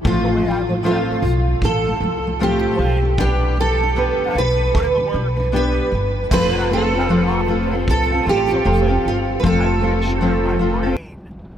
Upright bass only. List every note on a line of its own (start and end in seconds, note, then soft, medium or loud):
0.05 1.19 A1 medium
1.22 1.55 B1 medium
1.62 1.94 A1 medium
2.00 2.65 C2 medium
2.79 4.07 B1 medium
4.35 4.68 B1 medium
4.75 5.07 D2 medium
5.14 5.78 B1 medium
5.92 6.24 G1 medium
6.31 7.84 F1 medium
7.88 8.20 C2 medium
8.27 8.59 A1 medium
8.66 8.98 F1 medium
9.05 9.37 G1 medium
9.44 10.96 F1 loud